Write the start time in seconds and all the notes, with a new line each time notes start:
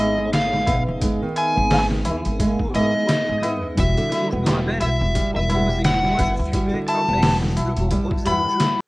Already playing: G#1 B3 G#4 D#5
0.00 G#2 D#4 G#4
0.18 G#3, tabla na
0.32 F5, snare, closed hi-hat, tabla na
0.53 G#3, snare, tabla na
0.67 B1 B3, kick, closed hi-hat, tabla na
0.87 F#1, tabla na
1.00 G#3 B3 D#4, kick, closed hi-hat, tabla na
1.05 G#4
1.22 D#3
1.36 G#5, closed hi-hat, tabla na
1.52 B3, tabla na
1.56 G#1 B3 D#4
1.61 G#4
1.70 G#4, snare, open hi-hat, tabla na
1.91 D#3, snare
2.05 D#2, closed hi-hat, tabla na
2.25 G#1, closed hi-hat, tabla na
2.40 G#3, kick, closed hi-hat, tabla na
2.59 kick, tabla na
2.71 G#2 B3, tabla na
2.75 G#2 D#4 D#5, closed hi-hat
2.80 G#4
2.93 G#3, tabla na
3.07 snare, closed hi-hat, tabla na
3.28 G#2 G#3, tabla na
3.43 B3, closed hi-hat, tabla na
3.62 D#2, tabla na
3.75 E1 G3 E4, kick, closed hi-hat, tabla na
3.80 F#4 E5
3.97 D3, closed hi-hat
4.12 snare, closed hi-hat, tabla na
4.27 G3
4.32 E1 B3 E4, tabla na
4.36 F#5
4.46 G4, snare, closed hi-hat, tabla na
4.66 D3
4.80 B1 E5, closed hi-hat, tabla na
5.01 E1, tabla na
5.15 G3, kick, closed hi-hat, tabla na
5.36 E1 E5, tabla na
5.46 G3, tabla na
5.50 G2 E4, closed hi-hat
5.55 F#5
5.69 G3, tabla na
5.84 F#5, snare, closed hi-hat, tabla na
6.04 G3, snare, tabla na
6.18 G1 B3, kick, closed hi-hat, tabla na
6.39 D2, tabla na
6.52 G3 E4, kick, closed hi-hat, tabla na
6.56 F#4
6.73 D3
6.88 A5, closed hi-hat, tabla na
7.04 G3
7.08 E1 B3 E4, tabla na
7.13 F#5
7.22 G4, snare, open hi-hat, tabla na
7.42 D3, snare
7.57 B1, closed hi-hat, tabla na
7.76 E1, closed hi-hat, tabla na
7.91 G3, kick, closed hi-hat, tabla na
8.11 kick, tabla na
8.23 E2 G2 G3, closed hi-hat, tabla na
8.27 E4 B5
8.31 F#5
8.44 G3, tabla na
8.60 snare, closed hi-hat, tabla na